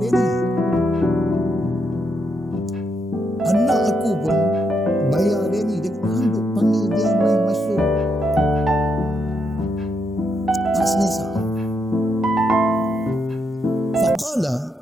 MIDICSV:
0, 0, Header, 1, 2, 480
1, 0, Start_track
1, 0, Key_signature, 1, "major"
1, 0, Tempo, 596421
1, 573, Time_signature, 3, 2, 24, 8
1, 2985, Tempo, 580271
1, 6345, Tempo, 600601
1, 8745, Tempo, 574713
1, 11567, End_track
2, 0, Start_track
2, 0, Title_t, "Grand piano"
2, 0, Program_c, 0, 0
2, 0, Control_c, 0, 64, 127
2, 0, Note_on_c, 0, 47, 55
2, 0, Note_on_c, 0, 54, 47
2, 0, Note_on_c, 0, 64, 65
2, 93, Note_off_c, 0, 47, 0
2, 104, Note_on_c, 0, 66, 92
2, 105, Note_on_c, 0, 47, 37
2, 117, Note_on_c, 0, 59, 70
2, 326, Note_off_c, 0, 54, 0
2, 338, Note_on_c, 0, 54, 49
2, 431, Note_off_c, 0, 66, 0
2, 438, Note_off_c, 0, 59, 0
2, 460, Note_off_c, 0, 64, 0
2, 460, Note_on_c, 0, 64, 75
2, 465, Note_on_c, 0, 55, 57
2, 561, Note_off_c, 0, 47, 0
2, 567, Note_off_c, 0, 54, 0
2, 567, Note_off_c, 0, 64, 0
2, 570, Note_off_c, 0, 55, 0
2, 570, Note_on_c, 0, 40, 61
2, 583, Note_on_c, 0, 64, 78
2, 585, Control_c, 0, 64, 0
2, 586, Note_on_c, 0, 55, 60
2, 731, Control_c, 0, 64, 127
2, 802, Note_off_c, 0, 55, 0
2, 816, Note_on_c, 0, 62, 65
2, 817, Note_on_c, 0, 47, 42
2, 823, Note_off_c, 0, 64, 0
2, 824, Note_on_c, 0, 54, 56
2, 1037, Note_off_c, 0, 62, 0
2, 1041, Note_off_c, 0, 54, 0
2, 1054, Note_on_c, 0, 64, 64
2, 1057, Note_on_c, 0, 55, 45
2, 1285, Note_off_c, 0, 47, 0
2, 1297, Note_on_c, 0, 47, 45
2, 1509, Note_off_c, 0, 64, 0
2, 1544, Note_on_c, 0, 52, 36
2, 1994, Note_off_c, 0, 40, 0
2, 2002, Note_off_c, 0, 55, 0
2, 2008, Note_off_c, 0, 47, 0
2, 2016, Note_off_c, 0, 52, 0
2, 2031, Note_on_c, 0, 43, 53
2, 2038, Control_c, 0, 64, 0
2, 2182, Control_c, 0, 64, 127
2, 2513, Note_on_c, 0, 57, 43
2, 2519, Note_on_c, 0, 59, 33
2, 2520, Note_on_c, 0, 67, 45
2, 2734, Note_on_c, 0, 76, 78
2, 2851, Note_on_c, 0, 74, 76
2, 2864, Note_off_c, 0, 76, 0
2, 2969, Note_off_c, 0, 74, 0
2, 2969, Note_on_c, 0, 78, 78
2, 2971, Note_off_c, 0, 57, 0
2, 2976, Note_off_c, 0, 59, 0
2, 2976, Note_off_c, 0, 67, 0
2, 2981, Note_on_c, 0, 69, 55
2, 2983, Note_on_c, 0, 57, 35
2, 2986, Note_on_c, 0, 71, 56
2, 2989, Note_on_c, 0, 67, 36
2, 2990, Note_on_c, 0, 59, 30
2, 3428, Note_off_c, 0, 78, 0
2, 3434, Note_off_c, 0, 69, 0
2, 3436, Note_off_c, 0, 71, 0
2, 3437, Note_off_c, 0, 43, 0
2, 3454, Note_off_c, 0, 57, 0
2, 3457, Note_off_c, 0, 59, 0
2, 3457, Note_off_c, 0, 67, 0
2, 3457, Note_on_c, 0, 76, 83
2, 3467, Note_on_c, 0, 43, 57
2, 3471, Note_on_c, 0, 67, 55
2, 3473, Note_on_c, 0, 71, 56
2, 3478, Control_c, 0, 64, 0
2, 3646, Control_c, 0, 64, 127
2, 3804, Note_on_c, 0, 74, 75
2, 3833, Note_off_c, 0, 76, 0
2, 3925, Note_off_c, 0, 74, 0
2, 3937, Note_on_c, 0, 55, 48
2, 3938, Note_on_c, 0, 72, 72
2, 3943, Note_on_c, 0, 59, 40
2, 3946, Note_on_c, 0, 64, 48
2, 4150, Note_off_c, 0, 67, 0
2, 4151, Note_off_c, 0, 71, 0
2, 4165, Note_off_c, 0, 64, 0
2, 4172, Note_on_c, 0, 71, 67
2, 4177, Note_on_c, 0, 64, 45
2, 4183, Note_on_c, 0, 67, 49
2, 4186, Note_off_c, 0, 72, 0
2, 4401, Note_off_c, 0, 55, 0
2, 4404, Note_off_c, 0, 59, 0
2, 4419, Note_off_c, 0, 64, 0
2, 4422, Note_on_c, 0, 55, 35
2, 4427, Note_on_c, 0, 59, 39
2, 4431, Note_on_c, 0, 64, 38
2, 4621, Note_off_c, 0, 71, 0
2, 4864, Note_off_c, 0, 43, 0
2, 4866, Note_off_c, 0, 67, 0
2, 4885, Note_off_c, 0, 55, 0
2, 4888, Note_off_c, 0, 59, 0
2, 4890, Note_off_c, 0, 64, 0
2, 4906, Note_on_c, 0, 45, 68
2, 4909, Control_c, 0, 64, 0
2, 5032, Control_c, 0, 64, 127
2, 5378, Note_on_c, 0, 57, 50
2, 5383, Note_on_c, 0, 61, 44
2, 5386, Note_on_c, 0, 64, 51
2, 5635, Note_on_c, 0, 74, 74
2, 5741, Note_on_c, 0, 76, 74
2, 5752, Note_off_c, 0, 74, 0
2, 5847, Note_off_c, 0, 57, 0
2, 5849, Note_off_c, 0, 61, 0
2, 5851, Note_off_c, 0, 64, 0
2, 5864, Note_on_c, 0, 61, 41
2, 5865, Note_off_c, 0, 76, 0
2, 5867, Note_on_c, 0, 57, 39
2, 5872, Note_on_c, 0, 64, 48
2, 5876, Note_on_c, 0, 73, 80
2, 5881, Note_on_c, 0, 69, 53
2, 6317, Note_off_c, 0, 45, 0
2, 6320, Note_off_c, 0, 73, 0
2, 6323, Note_off_c, 0, 69, 0
2, 6332, Note_off_c, 0, 61, 0
2, 6334, Note_off_c, 0, 57, 0
2, 6337, Note_off_c, 0, 64, 0
2, 6344, Note_on_c, 0, 38, 61
2, 6355, Control_c, 0, 64, 0
2, 6355, Note_on_c, 0, 74, 83
2, 6360, Note_on_c, 0, 67, 58
2, 6361, Note_on_c, 0, 71, 59
2, 6482, Control_c, 0, 64, 127
2, 6681, Note_off_c, 0, 74, 0
2, 6700, Note_on_c, 0, 76, 76
2, 6795, Note_off_c, 0, 67, 0
2, 6796, Note_off_c, 0, 71, 0
2, 6805, Note_off_c, 0, 38, 0
2, 6812, Note_off_c, 0, 76, 0
2, 6821, Note_on_c, 0, 38, 61
2, 6821, Note_on_c, 0, 78, 79
2, 6829, Control_c, 0, 64, 0
2, 6838, Note_on_c, 0, 69, 52
2, 6841, Note_on_c, 0, 74, 55
2, 6954, Control_c, 0, 64, 127
2, 7060, Note_off_c, 0, 78, 0
2, 7061, Note_on_c, 0, 81, 89
2, 7063, Note_off_c, 0, 74, 0
2, 7072, Note_on_c, 0, 78, 57
2, 7075, Note_on_c, 0, 74, 60
2, 7307, Note_on_c, 0, 54, 32
2, 7315, Note_on_c, 0, 57, 27
2, 7320, Note_on_c, 0, 62, 36
2, 7522, Note_off_c, 0, 81, 0
2, 7531, Note_off_c, 0, 69, 0
2, 7770, Note_off_c, 0, 38, 0
2, 7772, Note_off_c, 0, 78, 0
2, 7773, Note_off_c, 0, 74, 0
2, 7783, Note_off_c, 0, 54, 0
2, 7788, Note_off_c, 0, 57, 0
2, 7790, Note_off_c, 0, 62, 0
2, 7794, Note_on_c, 0, 43, 56
2, 7808, Control_c, 0, 64, 0
2, 7926, Control_c, 0, 64, 127
2, 8263, Note_on_c, 0, 55, 45
2, 8272, Note_on_c, 0, 59, 36
2, 8273, Note_on_c, 0, 64, 44
2, 8510, Note_on_c, 0, 78, 82
2, 8631, Note_off_c, 0, 78, 0
2, 8646, Note_on_c, 0, 76, 76
2, 8725, Note_off_c, 0, 55, 0
2, 8730, Note_off_c, 0, 59, 0
2, 8730, Note_off_c, 0, 64, 0
2, 8742, Note_on_c, 0, 55, 36
2, 8744, Note_on_c, 0, 59, 34
2, 8748, Note_off_c, 0, 76, 0
2, 8748, Note_on_c, 0, 64, 42
2, 8770, Note_on_c, 0, 79, 84
2, 8773, Note_on_c, 0, 76, 58
2, 8778, Note_on_c, 0, 71, 52
2, 9196, Note_off_c, 0, 43, 0
2, 9211, Note_off_c, 0, 79, 0
2, 9212, Note_off_c, 0, 76, 0
2, 9215, Note_off_c, 0, 55, 0
2, 9215, Note_off_c, 0, 71, 0
2, 9216, Note_off_c, 0, 59, 0
2, 9218, Note_off_c, 0, 64, 0
2, 9230, Note_on_c, 0, 45, 63
2, 9243, Control_c, 0, 64, 0
2, 9382, Control_c, 0, 64, 127
2, 9703, Note_on_c, 0, 57, 50
2, 9707, Note_on_c, 0, 60, 44
2, 9708, Note_on_c, 0, 64, 55
2, 9966, Note_on_c, 0, 83, 86
2, 10078, Note_on_c, 0, 81, 83
2, 10080, Note_off_c, 0, 83, 0
2, 10169, Note_off_c, 0, 57, 0
2, 10171, Note_off_c, 0, 60, 0
2, 10172, Note_off_c, 0, 64, 0
2, 10183, Note_on_c, 0, 57, 38
2, 10184, Note_off_c, 0, 81, 0
2, 10185, Note_on_c, 0, 60, 41
2, 10185, Note_on_c, 0, 84, 91
2, 10191, Note_on_c, 0, 64, 45
2, 10198, Note_on_c, 0, 81, 65
2, 10199, Note_on_c, 0, 76, 63
2, 10629, Note_off_c, 0, 45, 0
2, 10629, Note_off_c, 0, 84, 0
2, 10636, Note_off_c, 0, 76, 0
2, 10636, Note_off_c, 0, 81, 0
2, 10647, Note_off_c, 0, 57, 0
2, 10648, Note_off_c, 0, 60, 0
2, 10651, Note_off_c, 0, 64, 0
2, 10656, Note_on_c, 0, 48, 68
2, 10675, Control_c, 0, 64, 0
2, 10832, Control_c, 0, 64, 127
2, 11136, Note_on_c, 0, 57, 52
2, 11141, Note_on_c, 0, 60, 45
2, 11142, Note_on_c, 0, 64, 54
2, 11390, Note_on_c, 0, 76, 95
2, 11498, Note_on_c, 0, 72, 81
2, 11500, Note_off_c, 0, 76, 0
2, 11567, Note_off_c, 0, 48, 0
2, 11567, Note_off_c, 0, 57, 0
2, 11567, Note_off_c, 0, 60, 0
2, 11567, Note_off_c, 0, 64, 0
2, 11567, Note_off_c, 0, 72, 0
2, 11567, End_track
0, 0, End_of_file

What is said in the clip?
dia ni. Anak aku pun bayar dia ni. Dia hang duk panggil dia main masuk. Tak selesa. Faqala